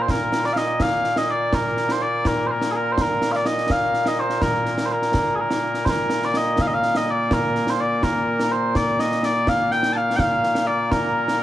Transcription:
Already playing: A#2 A#3
0.01 C5
0.08 A#4, concert bass drum, snare
0.32 snare
0.44 D5, snare
0.53 F5, snare
0.57 D#5
0.80 F5, concert bass drum, snare
1.04 snare
1.16 D#5, snare
1.30 D5
1.53 A#4, concert bass drum, snare
1.77 snare
1.89 C5, snare
2.02 D5
2.25 A#4, concert bass drum, snare
2.47 C5
2.51 A#4
2.62 snare
2.71 G#4
2.76 A#4
2.92 C5
2.98 A#4, concert bass drum, snare
3.22 snare
3.32 F5, snare
3.36 D5
3.46 D#5, snare
3.58 snare
3.70 F5, concert bass drum, snare
3.94 snare
4.06 D#5, snare
4.20 C5
4.30 snare
4.42 A#4, concert bass drum, snare
4.66 snare
4.78 snare
4.86 C5
4.92 A#4
5.02 snare
5.14 concert bass drum, snare
5.35 G#4
5.40 A#4
5.50 snare
5.74 snare
5.85 C5, concert bass drum, snare
5.90 A#4
6.10 snare
6.22 D5, snare
6.34 D#5, snare
6.58 F5, concert bass drum, snare
6.67 D#5
6.74 F5
6.83 snare
6.95 D#5, snare
7.10 D5
7.31 A#4, concert bass drum, snare
7.55 snare
7.67 C5, snare
7.81 D5
8.03 A#4, concert bass drum, snare
8.40 snare
8.52 C5
8.75 D5, concert bass drum, snare
8.99 D#5, snare
9.12 snare
9.23 D5, snare
9.47 F5, concert bass drum, snare
9.71 G5, snare
9.83 snare
9.93 F5 A5
10.16 F5 G5, concert bass drum, snare
10.44 snare
10.55 snare
10.67 D5
10.91 A#4, concert bass drum, snare
11.28 snare

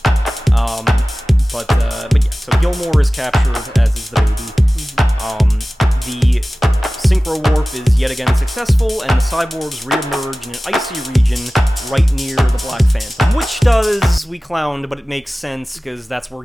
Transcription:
0.06 kick, clap, closed hi-hat
0.16 closed hi-hat
0.26 clap, open hi-hat
0.37 closed hi-hat
0.47 kick, closed hi-hat
0.57 closed hi-hat
0.67 open hi-hat
0.78 closed hi-hat
0.88 kick, clap, closed hi-hat
0.98 closed hi-hat
1.08 open hi-hat
1.19 closed hi-hat
1.29 kick, closed hi-hat
1.39 open hi-hat
1.50 open hi-hat
1.60 closed hi-hat
1.70 kick, clap, closed hi-hat
1.80 closed hi-hat
1.91 open hi-hat
2.01 closed hi-hat
2.11 kick, closed hi-hat
2.22 closed hi-hat
2.32 open hi-hat
2.42 closed hi-hat
2.52 kick, clap, closed hi-hat
2.63 closed hi-hat
2.73 open hi-hat
2.83 closed hi-hat
2.93 kick, closed hi-hat
3.04 closed hi-hat
3.14 open hi-hat
3.24 closed hi-hat
3.35 kick, clap, closed hi-hat
3.45 closed hi-hat
3.55 clap, open hi-hat
3.65 closed hi-hat
3.76 kick, closed hi-hat
3.86 closed hi-hat
3.96 open hi-hat
4.06 closed hi-hat
4.17 kick, clap, closed hi-hat
4.27 closed hi-hat
4.37 open hi-hat
4.48 closed hi-hat
4.58 kick, closed hi-hat
4.68 open hi-hat
4.78 open hi-hat
4.89 closed hi-hat
4.99 kick, clap, closed hi-hat
5.09 closed hi-hat
5.19 open hi-hat
5.30 closed hi-hat
5.40 kick, closed hi-hat
5.50 closed hi-hat
5.61 open hi-hat
5.71 closed hi-hat
5.81 kick, clap, closed hi-hat
5.91 closed hi-hat
6.02 open hi-hat
6.12 closed hi-hat
6.22 kick, closed hi-hat
6.32 closed hi-hat
6.43 open hi-hat
6.53 closed hi-hat
6.63 kick, clap, closed hi-hat
6.74 closed hi-hat
6.84 clap, open hi-hat
6.94 closed hi-hat
7.04 kick, closed hi-hat
7.15 closed hi-hat
7.25 open hi-hat
7.35 closed hi-hat
7.45 kick, clap, closed hi-hat
7.56 closed hi-hat
7.66 open hi-hat
7.76 closed hi-hat
7.87 kick, closed hi-hat
7.97 open hi-hat
8.07 open hi-hat
8.17 closed hi-hat
8.28 kick, clap, closed hi-hat
8.38 closed hi-hat
8.48 open hi-hat
8.58 closed hi-hat
8.69 kick, closed hi-hat
8.79 closed hi-hat
8.89 open hi-hat
9.00 closed hi-hat
9.10 kick, clap, closed hi-hat
9.20 closed hi-hat
9.30 open hi-hat
9.41 closed hi-hat
9.51 closed hi-hat
9.61 open hi-hat
9.72 open hi-hat
9.82 closed hi-hat
9.92 clap, closed hi-hat
10.02 closed hi-hat
10.13 clap, open hi-hat
10.23 closed hi-hat
10.33 closed hi-hat
10.43 closed hi-hat
10.54 open hi-hat
10.64 closed hi-hat
10.74 clap, closed hi-hat
10.85 closed hi-hat
10.95 open hi-hat
11.05 closed hi-hat
11.15 kick, closed hi-hat, shaker
11.26 open hi-hat
11.36 open hi-hat, shaker
11.46 closed hi-hat, shaker
11.55 kick, clap, closed hi-hat, shaker
11.67 closed hi-hat
11.77 open hi-hat, shaker
11.87 closed hi-hat, shaker
11.98 kick, closed hi-hat, shaker
12.08 closed hi-hat
12.18 open hi-hat, shaker
12.28 closed hi-hat, shaker
12.38 kick, clap, closed hi-hat, shaker
12.49 closed hi-hat
12.59 open hi-hat, shaker
12.69 closed hi-hat, shaker
12.79 kick, closed hi-hat, shaker
12.90 closed hi-hat
13.00 open hi-hat, shaker
13.10 closed hi-hat, shaker
13.21 kick, clap, closed hi-hat, shaker
13.31 closed hi-hat
13.41 clap, open hi-hat, shaker
13.52 closed hi-hat, shaker
13.62 kick, closed hi-hat, shaker
13.72 closed hi-hat
13.82 open hi-hat, shaker
13.93 closed hi-hat, shaker
14.03 kick, clap, closed hi-hat, shaker
14.13 closed hi-hat

